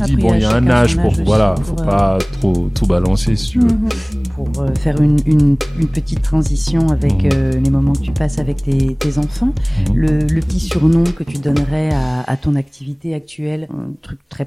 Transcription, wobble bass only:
0.08 0.70 C2 loud
0.72 1.34 C2 loud
1.35 2.62 F1 medium
2.63 3.47 F1 medium
3.48 4.74 C2 loud
4.76 6.02 F1 medium
6.04 6.87 F1 medium
6.88 7.51 C2 medium
7.52 8.15 C2 medium
8.16 9.42 F1 medium
9.44 10.28 F1 medium
10.29 11.13 C2 loud
11.57 11.70 F1 medium
11.91 12.11 F1 loud

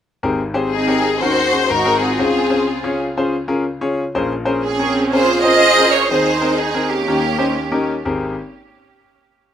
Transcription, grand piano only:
0.23 1.17 G#1 medium
0.23 1.17 G#2 medium
0.23 0.40 C4 medium
0.23 0.40 G4 medium
0.23 0.40 G#4 medium
0.23 0.40 A#4 medium
0.54 0.69 C4 medium
0.54 0.69 G4 medium
0.54 0.69 G#4 medium
0.54 0.69 C5 medium
0.88 1.09 C4 medium
0.88 1.09 G4 medium
0.88 1.09 G#4 medium
0.88 1.09 A#4 medium
1.22 1.67 D#2 medium
1.22 1.67 D#3 medium
1.22 1.38 C#4 medium
1.22 1.39 D#4 medium
1.22 1.39 F#4 medium
1.22 1.39 A#4 medium
1.52 1.67 C#4 medium
1.52 1.67 D#4 medium
1.52 1.67 F#4 medium
1.52 1.67 G#4 medium
1.70 2.16 G#1 medium
1.70 2.16 G#2 soft
1.85 2.07 C4 medium
1.85 2.07 F#4 medium
1.85 2.07 G#4 medium
1.85 2.07 A#4 medium
2.19 4.11 C#2 medium
2.19 4.11 C#3 medium
2.19 2.36 C#4 medium
2.19 2.36 F4 medium
2.19 2.36 G#4 medium
2.19 2.36 C5 medium
2.50 2.65 C#4 medium
2.50 2.65 F4 medium
2.50 2.65 G#4 medium
2.50 2.65 C5 medium
2.84 3.05 C#4 medium
2.84 3.05 F4 medium
2.84 3.05 G#4 medium
2.84 3.05 C#5 medium
3.17 3.34 C#4 medium
3.17 3.34 F4 medium
3.17 3.34 G#4 medium
3.17 3.34 C5 medium
3.48 3.63 C#4 medium
3.48 3.63 F4 medium
3.48 3.63 G#4 medium
3.48 3.63 A#4 medium
3.81 4.02 C#4 medium
3.81 4.02 F4 medium
3.81 4.02 G#4 medium
3.81 4.02 C#5 medium
4.15 6.06 A#1 medium
4.15 6.06 A#2 medium
4.15 4.31 C#4 medium
4.15 4.32 G#4 medium
4.15 4.32 A#4 medium
4.15 4.32 C5 medium
4.45 4.61 C#4 medium
4.45 4.61 G#4 medium
4.45 4.61 A#4 medium
4.45 4.60 C5 medium
4.79 5.00 C#4 medium
4.79 5.00 G#4 medium
4.79 5.00 A#4 medium
4.79 5.00 C#5 medium
5.13 5.30 C#4 medium
5.13 5.30 G#4 medium
5.13 5.29 A#4 medium
5.13 5.30 C5 medium
5.43 5.58 C#4 medium
5.43 5.58 G#4 medium
5.43 5.58 A#4 medium
5.43 5.58 C5 medium
5.78 5.98 C#4 medium
5.78 5.98 G#4 medium
5.78 5.98 A#4 medium
5.78 5.98 D#5 medium
6.11 7.04 D#2 medium
6.11 7.04 D#3 medium
6.11 6.27 C4 medium
6.11 6.27 D#4 medium
6.11 6.27 G#4 medium
6.11 6.27 C5 medium
6.41 6.56 C4 medium
6.41 6.56 D#4 medium
6.41 6.56 G#4 medium
6.41 6.56 A#4 medium
6.74 6.95 C4 medium
6.74 6.95 D#4 medium
6.74 6.95 G#4 medium
6.74 6.95 A#4 medium
7.08 8.01 D#2 medium
7.08 8.01 D#3 medium
7.08 7.24 C#4 medium
7.08 7.24 D#4 medium
7.08 7.24 G4 medium
7.08 7.24 A#4 medium
7.38 7.53 C#4 medium
7.38 7.53 D#4 medium
7.38 7.53 G4 medium
7.38 7.53 C5 medium
7.72 7.93 C#4 medium
7.72 7.93 D#4 medium
7.72 7.93 G4 medium
7.72 7.93 A#4 medium
8.05 8.34 G#1 medium
8.05 8.33 C4 medium
8.05 8.34 G4 medium
8.05 8.34 G#4 medium
8.05 8.34 A#4 medium

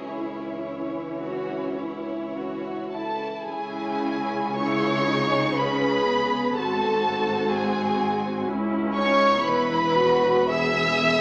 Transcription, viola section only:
0.02 3.23 E3 soft
0.02 3.23 C#4 soft
3.48 4.53 C#4 soft
3.48 4.53 E4 soft
4.57 5.08 E4 medium
4.57 5.55 G#4 medium
5.08 5.57 D#4 medium
5.58 6.07 C#4 medium
5.58 6.55 G#4 medium
6.07 6.56 B3 medium
6.57 8.49 C4 medium
6.57 8.49 F#4 medium
8.49 9.45 C#4 medium
8.49 8.97 E4 medium
8.96 9.45 D#4 medium
9.44 11.21 B3 medium
9.44 9.96 E4 medium
9.96 10.51 F#4 medium
10.51 11.21 G#4 medium

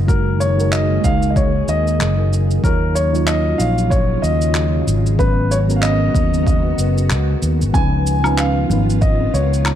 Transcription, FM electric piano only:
0.00 0.10 C#4 medium
0.00 0.11 B4 medium
0.07 0.54 G#3 medium
0.07 0.54 D#4 medium
0.07 0.55 F#4 medium
0.07 0.55 A#4 medium
0.57 1.00 G#3 medium
0.57 1.01 D#4 medium
0.57 1.01 F#4 medium
0.57 1.01 A#4 medium
1.01 2.59 G#3 medium
1.01 2.60 D#4 medium
1.01 2.61 F#4 medium
1.07 2.62 A#4 medium
2.62 3.09 F#3 medium
2.62 3.09 D#4 medium
2.62 3.10 F4 medium
2.62 3.10 C#5 medium
3.13 3.55 F#3 medium
3.13 3.56 D#4 medium
3.13 3.56 F4 medium
3.13 3.57 C#5 medium
3.57 5.14 F#3 medium
3.57 5.15 D#4 medium
3.57 5.16 F4 medium
3.62 5.17 C#5 medium
5.18 5.64 F#3 medium
5.18 5.65 B3 medium
5.18 5.65 C#4 medium
5.18 5.66 B4 medium
5.68 6.10 F#3 medium
5.68 6.11 B3 medium
5.68 6.12 C#4 medium
5.68 6.12 A#4 medium
6.11 7.69 F#3 medium
6.11 7.70 B3 medium
6.11 7.71 C#4 medium
6.17 7.72 A#4 medium
7.73 8.20 F3 medium
7.73 8.20 C#4 medium
7.73 8.21 D#4 medium
7.73 8.21 B4 medium
8.23 8.66 F3 medium
8.23 8.66 C#4 medium
8.23 8.67 D#4 medium
8.23 8.67 B4 medium
8.67 9.76 F3 medium
8.67 9.76 C#4 medium
8.67 9.76 D#4 medium
8.73 9.76 B4 medium

